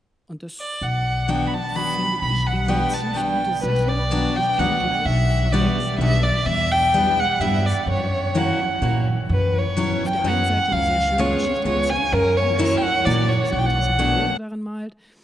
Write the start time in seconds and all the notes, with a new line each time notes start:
0.60 D5
0.81 B1 F#5
1.28 F#3 B3 D4 F#4 G5
1.46 B5
1.53 A5
1.75 F#3 B3 D4 F#4 B5
2.22 B1 B5
2.47 F#5
2.68 G3 B3 D4 F#4 G5
2.93 A5
3.14 G3 B3 D4 F#4 G5
3.63 B1 B4
3.88 D5
4.11 F#3 B3 D4 F#4
4.36 G5
4.58 D2 F#3 B3 D4 F#4 F#5
5.05 B1 E5
5.52 G3 B3 D4 F#4 D5
5.98 B1 G3 B3 D4 F#4 E5
6.23 D5
6.45 E2 E5
6.71 G5
6.94 G3 B3 D4 E4
7.19 F#5
7.40 G2 G3 B3 D4 E4 E5
7.66 D5
7.86 F#2 C#5
8.35 F#3 A#3 C#4 E4 F#5
8.82 A#2 F#3 A#3 C#4 E4
9.29 F#2 B4
9.58 C#5
9.77 F#3 B3 C#4 E4
10.06 G5
10.24 F#2 F#3 B3 C#4 E4 F#5
10.72 C#2 F5
11.18 G#3 B3 C#4 F4 C#5
11.65 C#2 G#3 B3 C#4 F4 C#5
11.90 G#5
12.12 F#2 A#4
12.36 C#5
12.59 F#3 A#3 C#4 E4
12.77 G5
12.82 F#5
13.05 A#2 F#3 A#3 C#4 E4 D5
13.29 C#5
13.53 B1 F#5
13.58 G5
13.66 F#5
13.99 F#3 A3 B3 D4